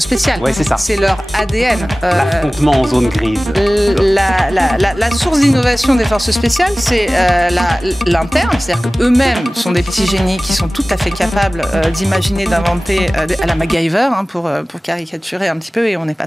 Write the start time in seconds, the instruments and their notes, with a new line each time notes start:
0.04 analog synth bass G1, open hi-hat
0.15 analog synth bass G1, acid bass G4
0.25 acid bass G3, kick, clap, closed hi-hat, high woodblock
0.35 acid bass F3, closed hi-hat
0.46 analog synth bass G1, acid bass A3, open hi-hat
0.56 analog synth bass G1, acid bass G3, closed hi-hat
0.66 acid bass G3, kick, closed hi-hat, high woodblock
0.77 closed hi-hat
0.87 analog synth bass A1, open hi-hat
0.97 analog synth bass A1, acid bass G4, closed hi-hat, high woodblock
1.08 acid bass G3, kick, clap, closed hi-hat
1.18 closed hi-hat
1.28 analog synth bass G1, open hi-hat
1.39 analog synth bass G1, acid bass G4, high woodblock
1.49 acid bass G3, kick, closed hi-hat
1.60 acid bass F3, closed hi-hat
1.70 analog synth bass A#1, acid bass A3, open hi-hat, high woodblock
1.80 analog synth bass A#1, acid bass G3, closed hi-hat
1.91 acid bass G3, kick, clap, closed hi-hat
2.01 closed hi-hat
2.11 analog synth bass G2, open hi-hat, high woodblock
2.22 analog synth bass G2, acid bass G4, closed hi-hat
2.32 acid bass G3, kick, closed hi-hat
2.42 closed hi-hat, high woodblock
2.53 analog synth bass A1, open hi-hat
2.63 analog synth bass A1, acid bass D4, closed hi-hat
2.73 acid bass A3, kick, clap, closed hi-hat
2.84 acid bass D4, closed hi-hat, high woodblock
2.94 analog synth bass A#1, acid bass G3, open hi-hat
3.04 analog synth bass A#1, acid bass A3, closed hi-hat
3.15 acid bass A#3, kick, closed hi-hat
3.25 acid bass A3, closed hi-hat, high woodblock
3.35 analog synth bass A#1, acid bass C4, open hi-hat
3.46 analog synth bass A#1, acid bass A#3, closed hi-hat
3.56 acid bass A#3, kick, clap, closed hi-hat
3.66 closed hi-hat, high woodblock
3.77 analog synth bass A#1, open hi-hat
3.87 analog synth bass A#1, acid bass A#3, closed hi-hat
3.97 acid bass A#3, kick, closed hi-hat, high woodblock
4.08 closed hi-hat
4.18 analog synth bass C2, open hi-hat
4.29 analog synth bass C2, acid bass A#3, closed hi-hat
4.39 acid bass A#3, kick, clap, closed hi-hat, high woodblock
4.49 acid bass A3, closed hi-hat
4.60 analog synth bass A#1, acid bass C4, open hi-hat
4.70 analog synth bass A#1, acid bass A#3, closed hi-hat, high woodblock
4.80 acid bass A#3, kick, closed hi-hat
4.91 closed hi-hat
5.01 analog synth bass D2, open hi-hat
5.11 analog synth bass D2, acid bass A#3, high woodblock
5.22 acid bass A#3, kick, clap, closed hi-hat
5.32 closed hi-hat
5.42 analog synth bass A#2, open hi-hat, high woodblock
5.53 analog synth bass A#2, acid bass A#3, closed hi-hat
5.63 acid bass A#3, kick, closed hi-hat
5.73 acid bass A3, closed hi-hat
5.84 analog synth bass A#1, acid bass C4, open hi-hat, high woodblock
5.94 analog synth bass A#1, acid bass A#3, closed hi-hat
6.04 acid bass A#3, kick, clap, closed hi-hat
6.15 closed hi-hat, high woodblock
6.25 analog synth bass D2, open hi-hat
6.35 analog synth bass D2, acid bass A#3, closed hi-hat
6.46 acid bass A#3, kick, closed hi-hat
6.56 closed hi-hat, high woodblock
6.66 analog synth bass A#1, open hi-hat
6.77 analog synth bass A#1, acid bass A#3, closed hi-hat
6.87 acid bass A#3, kick, clap, closed hi-hat, high woodblock
6.97 acid bass A3, closed hi-hat
7.08 analog synth bass A#1, acid bass C4, open hi-hat
7.18 analog synth bass A#1, acid bass A#3, closed hi-hat
7.28 acid bass A#3, kick, closed hi-hat, high woodblock
7.39 closed hi-hat
7.49 analog synth bass C2, open hi-hat
7.60 analog synth bass C2, acid bass A#3, high woodblock
7.70 acid bass A#3, kick, clap, closed hi-hat
7.80 closed hi-hat
7.91 analog synth bass A#1, open hi-hat
8.01 analog synth bass A#1, acid bass A#3, high woodblock
8.11 acid bass A#3, kick, closed hi-hat
8.22 acid bass A3, closed hi-hat
8.32 analog synth bass D2, acid bass C4, open hi-hat, high woodblock
8.42 analog synth bass D2, acid bass A#3, closed hi-hat
8.53 acid bass A#3, kick, clap, closed hi-hat
8.63 closed hi-hat
8.73 analog synth bass A#2, open hi-hat, high woodblock
8.84 analog synth bass A#2, acid bass A#3, closed hi-hat
8.94 acid bass A#3, kick, closed hi-hat
9.04 closed hi-hat, high woodblock
9.15 analog synth bass D2, open hi-hat
9.25 analog synth bass D2, acid bass F4, closed hi-hat
9.35 acid bass A3, clap, closed hi-hat
9.46 acid bass A#3, closed hi-hat, high woodblock
9.56 acid bass A#3, open hi-hat
9.66 acid bass A#3, closed hi-hat
9.77 acid bass G3, kick, closed hi-hat, crash
9.87 acid bass F3, closed hi-hat, high woodblock
9.97 analog synth bass G1, acid bass A3, open hi-hat
10.08 analog synth bass G1, acid bass G3, closed hi-hat, high woodblock
10.18 acid bass G3, kick, clap, closed hi-hat
10.29 closed hi-hat
10.39 analog synth bass G1, open hi-hat, high woodblock
10.49 analog synth bass G1, acid bass G3, closed hi-hat
10.60 acid bass G3, kick, closed hi-hat, high woodblock
10.70 closed hi-hat
10.80 analog synth bass A1, open hi-hat
10.91 analog synth bass A1, acid bass G4, closed hi-hat, high woodblock
11.01 acid bass G3, kick, clap, closed hi-hat
11.11 acid bass F3, closed hi-hat, high woodblock
11.22 analog synth bass G1, acid bass A3, open hi-hat
11.32 analog synth bass G1, acid bass G3, closed hi-hat
11.42 acid bass G3, kick, closed hi-hat, high woodblock
11.53 closed hi-hat
11.63 analog synth bass A#1, open hi-hat, high woodblock
11.73 analog synth bass A#1, acid bass G3, closed hi-hat
11.84 acid bass G3, kick, clap, closed hi-hat
11.94 closed hi-hat, high woodblock
12.04 analog synth bass G2, open hi-hat
12.15 analog synth bass G2, acid bass G4, high woodblock
12.25 acid bass G3, kick, closed hi-hat
12.35 acid bass F3, closed hi-hat
12.46 analog synth bass A1, acid bass A3, open hi-hat, high woodblock
12.56 analog synth bass A1, acid bass G3, closed hi-hat
12.66 acid bass G3, kick, clap, closed hi-hat, high woodblock
12.77 closed hi-hat
12.87 analog synth bass A#1, open hi-hat
12.97 analog synth bass A#1, acid bass G3, closed hi-hat, high woodblock
13.08 acid bass G3, kick, closed hi-hat
13.18 closed hi-hat, high woodblock
13.29 analog synth bass G1, open hi-hat
13.39 analog synth bass G1, acid bass G4, closed hi-hat
13.49 acid bass G3, kick, clap, closed hi-hat, high woodblock
13.60 acid bass F3, closed hi-hat
13.70 analog synth bass G1, acid bass A3, open hi-hat, high woodblock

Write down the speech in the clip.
spéciales. Oui, c'est ça. C'est leur ADN. Euh, L'affrontement en zone grise. La, la, source d'innovation des forces spéciales, c'est euh, l'interne, c'est-à-dire qu'eux-mêmes sont des petits génies qui sont tout à fait capables euh, d'imaginer, d'inventer, à la MacGyver, hein, pour, pour caricaturer un petit peu, et on n'est pas